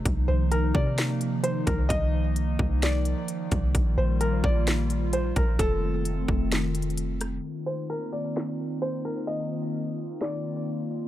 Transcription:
0.00 3.71 F3 medium
0.05 0.28 C2 loud
0.05 5.55 D#3 medium
0.05 3.71 A#3 medium
0.05 3.71 D#4 medium
0.05 kick loud
0.05 closed hi-hat medium
0.28 0.73 C2 loud
0.28 0.50 C5 medium
0.52 0.73 A#4 medium
0.52 closed hi-hat medium
0.74 1.63 C3 loud
0.74 0.96 D5 medium
0.74 kick loud
0.98 snare loud
0.98 closed hi-hat medium
1.21 closed hi-hat medium
1.44 1.66 C5 medium
1.44 closed hi-hat medium
1.67 1.89 C2 loud
1.67 1.89 A#4 medium
1.67 kick loud
1.67 closed hi-hat medium
1.89 2.57 C2 loud
1.89 2.78 D#5 loud
1.89 kick loud
1.89 closed hi-hat medium
2.36 closed hi-hat medium
2.59 3.15 C2 loud
2.59 kick medium
2.82 3.26 D5 medium
2.82 snare loud
2.82 closed hi-hat medium
3.05 closed hi-hat medium
3.28 closed hi-hat medium
3.51 3.74 C2 loud
3.51 kick loud
3.51 closed hi-hat medium
3.75 3.97 A#1 loud
3.75 5.58 G3 medium
3.75 5.57 A#3 medium
3.75 7.40 F4 medium
3.75 kick loud
3.75 closed hi-hat medium
3.98 4.42 A#1 loud
3.98 4.20 C5 medium
4.21 4.43 A#4 medium
4.21 closed hi-hat medium
4.44 5.32 A#1 loud
4.44 4.66 D5 medium
4.44 kick medium
4.67 snare loud
4.67 closed hi-hat medium
4.90 closed hi-hat medium
5.13 5.35 C5 medium
5.13 closed hi-hat medium
5.36 5.58 A#1 loud
5.36 5.58 A#4 medium
5.36 kick loud
5.36 closed hi-hat medium
5.59 6.26 F1 loud
5.59 7.42 D#3 medium
5.59 7.42 A3 medium
5.59 7.42 C4 medium
5.59 6.47 A4 loud
5.59 kick loud
5.59 closed hi-hat medium
6.05 closed hi-hat medium
6.28 7.40 F1 loud
6.28 kick medium
6.52 snare loud
6.52 closed hi-hat medium
6.75 closed hi-hat medium
6.82 closed hi-hat medium
6.90 closed hi-hat soft
6.97 closed hi-hat medium
7.21 cross-stick medium
7.21 closed hi-hat medium
7.44 11.07 D#3 medium
7.44 11.07 A#3 medium
7.44 11.07 C4 medium
7.44 11.07 D#4 medium
7.44 11.07 F4 medium
7.66 7.89 C5 medium
7.90 8.12 A#4 medium
8.13 8.35 D5 medium
8.37 snare loud
8.82 9.04 C5 medium
9.05 9.27 A#4 medium
9.27 10.16 D#5 medium
10.21 10.64 D5 medium
10.21 snare loud

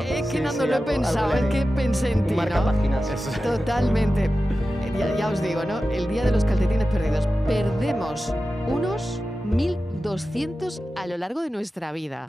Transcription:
0.00 1.29 A#2 medium
0.00 1.28 F3 medium
0.00 0.18 A#3 medium
0.00 0.11 F4 soft
0.00 0.12 A#4 soft
0.00 0.11 C5 medium
0.00 0.12 D5 medium
0.00 0.11 F5 medium
0.10 0.48 A#1 medium
0.10 1.32 D#3 medium
0.10 1.33 F3 medium
0.10 1.29 A#3 medium
0.10 1.32 D#4 medium
0.10 1.31 F4 medium
0.10 0.90 A#4 medium
0.10 0.52 D#5 medium
0.51 1.41 A#3 medium
0.51 0.93 C5 medium
0.90 1.30 A#1 medium
0.90 1.31 F4 soft
0.90 1.31 A#4 soft
0.90 1.35 C5 medium
0.90 1.31 D#5 soft
1.32 2.10 C2 medium
1.32 3.76 C3 medium
1.32 3.75 D#3 medium
1.32 2.55 G3 medium
1.32 2.54 G3 medium
1.32 2.52 C4 medium
1.32 3.76 D#4 medium
1.32 2.53 G4 soft
1.32 2.55 D5 medium
1.32 1.76 D5 medium
1.76 2.13 C5 medium
2.13 2.52 G2 medium
2.13 2.54 D#4 medium
2.13 2.54 C5 soft
2.13 2.54 D5 soft
2.54 2.93 G#1 medium
2.54 3.85 G#3 medium
2.54 3.74 G#3 medium
2.54 3.77 G#3 medium
2.54 3.77 A#3 medium
2.54 3.35 A#4 medium
2.54 2.95 D#5 medium
2.58 3.36 C5 medium
2.95 3.85 D#4 medium
2.95 3.34 D#5 medium
3.36 3.74 G#1 medium
3.36 3.76 G#4 soft
3.36 3.76 A#4 soft
3.36 3.77 C5 soft
3.76 4.55 G1 medium
3.76 6.21 A#2 medium
3.76 5.00 D3 medium
3.76 4.97 G3 medium
3.76 6.21 G3 medium
3.76 5.08 A#3 medium
3.76 5.00 D4 medium
3.76 6.21 G4 medium
3.76 4.58 G4 medium
3.76 4.59 A#4 medium
3.76 4.59 D5 medium
4.58 4.97 A#1 medium
4.58 4.99 G4 soft
4.58 5.00 A#4 soft
4.58 4.93 D5 soft
4.95 5.01 D5 medium
5.00 5.38 D#2 medium
5.00 6.22 D#3 medium
5.00 8.65 D#3 medium
5.00 6.19 D#3 medium
5.00 8.66 D#4 medium
5.00 5.39 D#5 medium
5.04 5.80 G4 medium
5.04 5.81 A#4 medium
5.41 6.31 D#4 medium
5.41 5.80 C5 medium
5.81 6.20 A#1 medium
5.81 6.21 D#4 soft
5.81 6.22 G4 soft
5.81 6.22 A#4 soft
5.81 6.24 C5 medium
6.22 7.01 G#1 medium
6.22 7.45 C3 medium
6.22 7.44 D#3 medium
6.22 7.42 G#3 medium
6.22 7.45 G#3 medium
6.22 7.44 G#4 medium
6.22 6.66 D#5 medium
6.26 7.03 G#4 medium
6.26 6.63 C5 medium
6.64 7.04 C5 medium
7.04 7.43 G#1 medium
7.04 7.44 D#4 soft
7.04 7.45 G#4 soft
7.04 7.45 C5 medium
7.04 7.47 D5 medium
7.44 7.84 A#1 medium
7.44 9.89 A#2 medium
7.44 8.69 D#3 medium
7.44 9.89 F3 medium
7.44 8.65 A#3 medium
7.44 9.89 F4 medium
7.44 7.89 D#5 medium
7.50 8.26 A#4 medium
7.88 8.78 D#4 medium
7.88 8.30 F5 medium
8.27 8.66 A#1 medium
8.27 8.68 D#4 soft
8.27 8.68 F4 soft
8.27 8.68 A#4 soft
8.27 8.71 D#5 medium
8.67 9.47 A#1 medium
8.67 9.90 D3 medium
8.67 10.00 F3 medium
8.67 9.89 A#3 medium
8.67 9.90 D4 medium
8.67 9.50 A#4 soft
8.67 9.51 D5 medium
8.72 9.49 F4 soft
9.51 9.90 F2 medium
9.51 9.91 F4 soft
9.51 9.91 A#4 soft
9.51 9.92 D5 soft
9.93 11.12 D#3 soft
10.34 11.13 A#3 soft
10.34 10.77 A#4 medium
10.75 11.13 G4 soft
10.75 11.13 C5 medium

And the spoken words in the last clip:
Es que Nando lo he pensado, es que pensé en ti, un marca ¿no? páginas. Totalmente. Ya, ya os digo, ¿no? El día de los calcetines perdidos. Perdemos unos 1.200 a lo largo de nuestra vida.